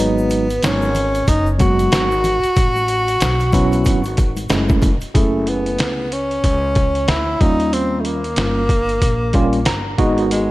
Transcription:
Already playing: upright bass G#1, tine electric piano F#3 G#3 B3 D#4
0.00 tenor saxophone B3
0.18 shaker
0.30 closed hi-hat, shaker
0.50 closed hi-hat, shaker
0.62 upright bass G#1, tine electric piano F#3 G#3 B3 D#4, tenor saxophone C#4, snare, closed hi-hat, shaker
0.82 shaker
0.95 closed hi-hat, low conga, shaker
1.15 closed hi-hat, shaker
1.27 upright bass F#1, tenor saxophone D#4, kick, closed hi-hat, shaker
1.46 shaker
1.59 tine electric piano F#3 G#3 B3 F#4, tenor saxophone F#4, kick, closed hi-hat, low conga, shaker
1.79 closed hi-hat, high conga, shaker
1.92 upright bass G#1, snare, closed hi-hat, shaker
2.11 shaker
2.24 closed hi-hat, low conga, shaker
2.43 muted upright bass stroke, closed hi-hat, shaker
2.56 upright bass A1, kick, closed hi-hat, shaker
2.76 high conga, shaker
2.88 closed hi-hat, shaker
3.08 closed hi-hat, shaker
3.20 upright bass B1, snare, closed hi-hat, high conga, shaker
3.40 closed hi-hat, shaker
3.52 tine electric piano F#3 B3 C#4 E4, kick, closed hi-hat, low conga, shaker
3.72 closed hi-hat, high conga, shaker
3.84 upright bass G#1, kick, closed hi-hat, shaker
4.04 closed hi-hat, shaker
4.17 kick, closed hi-hat, shaker
4.37 closed hi-hat, high conga, shaker
4.49 upright bass F#1, tine electric piano G#3 A3 C#4 E4, snare, closed hi-hat, shaker
4.69 kick, shaker
4.82 kick, closed hi-hat, low conga, shaker
5.01 muted upright bass stroke, closed hi-hat, shaker
5.14 upright bass F#1, tine electric piano A3 C#4 E4 G#4, tenor saxophone A3, kick, closed hi-hat
5.47 tenor saxophone B3, closed hi-hat
5.66 closed hi-hat
5.79 upright bass C#2, snare, closed hi-hat
6.12 tenor saxophone C#4, closed hi-hat
6.31 closed hi-hat
6.44 upright bass C#2, kick, closed hi-hat
6.75 kick, closed hi-hat
6.95 closed hi-hat
7.08 upright bass D2, tenor saxophone E4, snare, closed hi-hat
7.41 upright bass D#2, tine electric piano G3 A#3 C#4 F4, tenor saxophone D#4, kick, closed hi-hat
7.60 closed hi-hat
7.73 tenor saxophone C4, closed hi-hat
8.00 tenor saxophone A3
8.05 tenor saxophone A#3, closed hi-hat
8.24 closed hi-hat
8.36 upright bass G1, tine electric piano G3 A#3 C#4 F4, snare, closed hi-hat
8.69 kick, closed hi-hat
8.89 closed hi-hat
9.02 upright bass A#1, kick, closed hi-hat
9.33 tine electric piano G3 A#3 C#4 F4, kick, closed hi-hat
9.53 closed hi-hat
9.65 upright bass G1, tine electric piano A#5, snare, closed hi-hat
9.98 upright bass G#1, tine electric piano G#3 B3 D#4 F#4 D#5, kick, closed hi-hat
10.18 closed hi-hat
10.31 tenor saxophone G#3, closed hi-hat

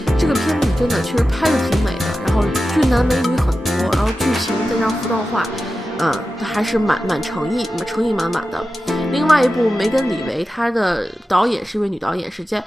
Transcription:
0.07 slap bass F1, synth arpeggio sound E3, electric grand piano C4 E4 G4 A4, kick, closed hi-hat, cabasa
0.21 synth arpeggio sound A3, cabasa
0.35 slap bass F2, synth arpeggio sound A3, open hi-hat, cabasa, high woodblock
0.49 synth arpeggio sound C4, closed hi-hat, cabasa
0.62 slap bass F1, synth arpeggio sound A3, kick, snare, closed hi-hat, cabasa
0.76 synth arpeggio sound F3, cabasa
0.90 slap bass F2, synth arpeggio sound E3, open hi-hat, cabasa
1.04 synth arpeggio sound F3, closed hi-hat, cabasa
1.17 slap bass F1, synth arpeggio sound E3, kick, closed hi-hat, cabasa
1.32 synth arpeggio sound A3, cabasa
1.44 slap bass F2, synth arpeggio sound A3, electric grand piano C4 E4 G4 C5, open hi-hat, cabasa
1.59 synth arpeggio sound C4, closed hi-hat, cabasa
1.72 slap bass F1, synth arpeggio sound A3, kick, snare, closed hi-hat, cabasa
1.87 synth arpeggio sound F3, cabasa
2.00 slap bass F2, synth arpeggio sound E3, open hi-hat, cabasa
2.14 synth arpeggio sound F3, closed hi-hat, cabasa
2.27 slap bass F1, synth arpeggio sound E3, electric grand piano C4 E4 G4 A4, kick, closed hi-hat, cabasa
2.42 synth arpeggio sound A3, closed hi-hat, cabasa
2.55 slap bass F2, synth arpeggio sound A3, open hi-hat, cabasa, high woodblock
2.69 synth arpeggio sound C4, closed hi-hat, cabasa
2.83 slap bass F1, synth arpeggio sound A3, kick, snare, closed hi-hat, cabasa
2.97 synth arpeggio sound F3, kick, closed hi-hat, cabasa
3.10 slap bass F2, synth arpeggio sound E3, open hi-hat, cabasa
3.24 synth arpeggio sound F3, closed hi-hat, cabasa, high woodblock
3.38 slap bass F1, synth arpeggio sound E3, kick, closed hi-hat, cabasa
3.52 synth arpeggio sound A3, closed hi-hat, cabasa
3.65 slap bass F2, synth arpeggio sound E4, open hi-hat, cabasa
3.79 synth arpeggio sound A3, closed hi-hat, cabasa
3.93 slap bass F1, synth arpeggio sound F3, kick, snare, closed hi-hat, cabasa, high woodblock
4.07 synth arpeggio sound A4, clap, closed hi-hat, cabasa
4.20 slap bass F2, synth arpeggio sound E3, electric grand piano C4 E4 G4 A4, open hi-hat, cabasa
4.34 synth arpeggio sound A3, clap, closed hi-hat, cabasa
4.47 electric grand piano G2 A#3 D4 F4 A4, string section A#3 G4 F5, closed hi-hat, downlifter
4.90 closed hi-hat
5.03 closed hi-hat
5.45 closed hi-hat
5.58 closed hi-hat
5.99 closed hi-hat
6.13 closed hi-hat
6.54 closed hi-hat
6.68 string section A4, closed hi-hat
7.10 closed hi-hat
7.23 closed hi-hat
7.65 closed hi-hat
7.78 closed hi-hat
8.20 closed hi-hat
8.33 closed hi-hat
8.75 closed hi-hat
8.87 electric grand piano F3 C4 E4 G4 A4, string section F3 A3 E5, closed hi-hat
9.29 closed hi-hat
9.43 closed hi-hat
9.84 closed hi-hat
9.98 closed hi-hat

